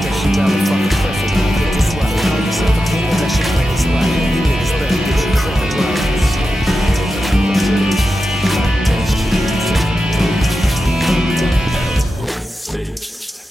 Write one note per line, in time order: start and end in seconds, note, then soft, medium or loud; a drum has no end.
0.03 1.14 G2 medium
0.03 closed hi-hat medium
0.24 0.84 G2 medium
0.24 0.91 G4 medium
0.24 kick medium
0.24 closed hi-hat medium
0.47 1.56 B3 medium
0.47 snare loud
0.47 closed hi-hat medium
0.69 1.12 D4 medium
0.69 closed hi-hat medium
0.91 1.51 G1 medium
0.91 1.80 G4 medium
0.91 kick medium
0.91 closed hi-hat medium
1.13 1.80 D4 medium
1.13 closed hi-hat medium
1.35 1.79 G3 medium
1.35 snare loud
1.35 closed hi-hat medium
1.57 1.67 G1 medium
1.57 1.79 B3 medium
1.57 kick medium
1.57 closed hi-hat medium
1.79 1.90 A1 medium
1.79 2.90 A2 medium
1.79 kick loud
1.79 closed hi-hat medium
2.01 2.61 A2 medium
2.01 2.68 A4 medium
2.01 kick medium
2.01 closed hi-hat medium
2.23 3.34 C#4 medium
2.23 snare loud
2.23 closed hi-hat medium
2.46 2.90 E4 medium
2.46 closed hi-hat medium
2.67 3.27 A1 medium
2.67 3.57 A4 medium
2.67 kick loud
2.67 closed hi-hat medium
2.90 3.57 E4 medium
2.90 closed hi-hat medium
3.11 3.57 A3 medium
3.11 snare loud
3.11 closed hi-hat medium
3.34 3.44 A1 medium
3.34 3.57 C#4 medium
3.34 kick medium
3.34 closed hi-hat medium
3.56 3.76 E1 loud
3.56 4.68 E2 medium
3.56 kick loud
3.56 closed hi-hat medium
3.79 4.38 E2 medium
3.79 4.45 E4 medium
3.79 kick medium
3.79 closed hi-hat medium
4.01 5.11 E3 medium
4.01 snare loud
4.01 closed hi-hat medium
4.23 4.67 B3 medium
4.23 closed hi-hat medium
4.35 snare soft
4.45 5.05 E1 medium
4.45 5.34 E4 medium
4.45 kick loud
4.45 closed hi-hat medium
4.67 5.34 B3 medium
4.67 closed hi-hat medium
4.89 5.34 B2 medium
4.89 snare loud
4.89 closed hi-hat medium
5.11 5.21 E1 medium
5.11 5.34 E3 medium
5.11 kick medium
5.11 closed hi-hat medium
5.33 5.43 D1 medium
5.33 6.44 D2 medium
5.33 kick loud
5.33 closed hi-hat medium
5.56 6.15 D2 medium
5.56 6.21 F#4 medium
5.56 kick medium
5.56 closed hi-hat medium
5.78 6.88 D3 medium
5.78 snare loud
5.78 closed hi-hat medium
5.90 snare soft
6.00 6.43 A3 medium
6.00 closed hi-hat medium
6.12 snare soft
6.22 6.81 D1 loud
6.22 6.88 F#4 medium
6.22 kick loud
6.22 closed hi-hat medium
6.44 6.88 A3 medium
6.44 closed hi-hat medium
6.66 6.88 A2 medium
6.66 snare loud
6.66 closed hi-hat medium
6.88 7.08 G1 medium
6.88 7.10 G2 medium
6.88 kick loud
6.88 closed hi-hat medium
7.11 8.21 G2 medium
7.11 closed hi-hat medium
7.32 7.92 G2 medium
7.32 7.98 G4 medium
7.32 kick medium
7.32 closed hi-hat medium
7.55 8.64 B3 medium
7.55 snare loud
7.55 closed hi-hat medium
7.67 snare soft
7.77 8.20 D4 medium
7.77 closed hi-hat medium
7.99 8.58 G1 medium
7.99 8.88 G4 medium
7.99 kick loud
7.99 closed hi-hat medium
8.21 8.87 D4 medium
8.21 closed hi-hat medium
8.43 8.87 G3 medium
8.43 snare loud
8.43 closed hi-hat medium
8.64 8.75 G1 medium
8.64 8.87 B3 medium
8.64 kick medium
8.64 closed hi-hat medium
8.87 8.97 A1 medium
8.87 9.97 A2 medium
8.87 kick loud
8.87 closed hi-hat medium
9.09 9.68 A2 medium
9.09 9.74 A4 medium
9.09 kick medium
9.09 closed hi-hat medium
9.31 10.40 C#4 medium
9.31 snare loud
9.31 closed hi-hat medium
9.43 snare soft
9.52 9.95 E4 medium
9.52 closed hi-hat medium
9.66 snare soft
9.75 10.35 A1 medium
9.75 10.63 A4 medium
9.75 kick loud
9.75 closed hi-hat medium
9.96 10.63 E4 medium
9.96 closed hi-hat medium
10.18 10.63 A3 medium
10.18 snare loud
10.18 closed hi-hat medium
10.41 10.51 A1 medium
10.41 10.63 C#4 medium
10.41 kick medium
10.41 closed hi-hat medium
10.63 10.83 E1 loud
10.63 11.74 E2 medium
10.63 kick loud
10.63 closed hi-hat medium
10.85 11.45 E2 medium
10.85 11.51 E4 medium
10.85 kick medium
10.85 closed hi-hat medium
11.08 11.96 E3 medium
11.08 snare loud
11.08 closed hi-hat medium
11.20 snare soft
11.30 11.73 B3 medium
11.30 closed hi-hat medium
11.52 11.91 E1 medium
11.52 11.96 E4 medium
11.52 kick loud
11.52 closed hi-hat medium
11.74 11.96 B3 medium
11.74 closed hi-hat medium
11.96 kick loud
11.96 crash medium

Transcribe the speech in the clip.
cause she rather fuck a kryptonite. Get this right. Can't call yourself a king unless your click is right. You niggas better get your crippin' right. Talk that shit to me. From the LBC.